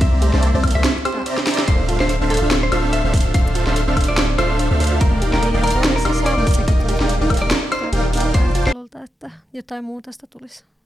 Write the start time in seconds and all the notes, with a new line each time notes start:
0.01 C2 C4 C5 D5 E5 A#5, kick, closed hi-hat
0.13 E4
0.22 G4, closed hi-hat
0.33 C2 C4 C5 D5 E5 A5, snare
0.43 C5, closed hi-hat
0.54 C2 C4 C5 D5 E5 A5
0.64 E4, kick, closed hi-hat, high woodblock
0.68 closed hi-hat
0.71 closed hi-hat
0.75 C2 C4 G4 C5 D5 E5 C6
0.84 C4, snare, closed hi-hat
0.96 E4
1.05 G4 C5, closed hi-hat, high woodblock
1.17 C4
1.26 C4 C5 D5 E5 A#5, closed hi-hat
1.38 C4, snare
1.47 E4, snare, closed hi-hat, open hi-hat
1.54 closed hi-hat
1.58 G4, snare
1.68 D1 C4 D4 A4 C5 E5 F5, kick, closed hi-hat
1.79 D4
1.89 F4, closed hi-hat
2.00 D1 C4 D4 A4 C5 E5 F5, snare
2.09 C5, closed hi-hat
2.21 D1 C4 D4 A4 C5 E5 F5
2.30 A4, closed hi-hat
2.34 closed hi-hat
2.37 closed hi-hat
2.42 D1 D4 F4 A4 C5 E5 F5
2.51 C4, snare, closed hi-hat
2.63 D4 C5
2.72 D1 D4 F4 A4 C5 E5 F5, closed hi-hat, high woodblock
2.84 C4
2.93 C5 E5, closed hi-hat
3.04 D1 C4 D4 A4 C5 E5 F5
3.14 A4, kick, closed hi-hat, open hi-hat
3.20 closed hi-hat
3.25 F4
3.34 D1 C4 D4 A4 C5 E5 F5, kick, closed hi-hat
3.46 D4
3.55 F4, closed hi-hat
3.67 D1 C4 D4 A4 C5 E5 F5, snare
3.76 C5, closed hi-hat
3.87 D1 C4 D4 A4 C5 E5 F5
3.97 A4, kick, closed hi-hat, high woodblock
4.01 closed hi-hat
4.04 closed hi-hat
4.08 D1 D4 F4 A4 C5 D5 E5 F5
4.18 C4, snare, closed hi-hat
4.29 D4
4.38 D1 D4 F4 A4 C5 E5 F5, closed hi-hat, high woodblock
4.50 C4
4.59 C5, closed hi-hat
4.71 D2 C4 D4 A4 C5 E5 F5
4.80 A4, closed hi-hat, open hi-hat
4.87 closed hi-hat
4.92 F4
5.01 D#1 D4 D#4 A#4 D5 F5 G5, kick, closed hi-hat
5.13 D#4
5.22 G4, closed hi-hat
5.33 D#1 D4 D#4 A#4 D5 F5 G5, snare
5.43 D5, closed hi-hat
5.54 D#1 D4 D#4 A#4 D5 F5 G5
5.63 A#4, closed hi-hat
5.67 closed hi-hat
5.70 closed hi-hat
5.75 D#1 D#4 G4 A#4 D5 F5 A#5
5.84 D4, snare, closed hi-hat
5.96 D#4 A#4
6.05 D#1 D#4 G4 A#4 D5 F5 C6, closed hi-hat, high woodblock
6.17 D4
6.26 D5, closed hi-hat
6.38 D#1 D4 D#4 A#4 D5 F5 G5
6.47 A#4, kick, closed hi-hat, open hi-hat
6.54 closed hi-hat
6.59 G4
6.68 D4 D#4 A#4 D5 D#5 F5 G5, kick, closed hi-hat
6.79 D#4
6.89 G4, closed hi-hat
7.00 D#1 D4 D#4 A#4 D5 F5 G5, snare
7.09 D5, closed hi-hat
7.21 D#1 D4 D#4 A#4 D5 F5 G5
7.30 A#4, kick, closed hi-hat, high woodblock
7.34 closed hi-hat
7.37 closed hi-hat
7.42 D#1 D#4 G4 A#4 D5 F5 A#5
7.51 D4, snare, closed hi-hat
7.63 D#4
7.72 D#4 C5, closed hi-hat, high woodblock
7.83 D#4
7.93 D#1 D#4 G4 A#4 D5 F5 G5, closed hi-hat
8.05 G4
8.13 D4, closed hi-hat, open hi-hat
8.20 closed hi-hat
8.25 A#4
8.34 C4 F4 C5 D5 G5 A5, kick, closed hi-hat
8.46 C5
8.55 F4, closed hi-hat
8.67 F1 C4 F4 C5 D5 G5 A5, snare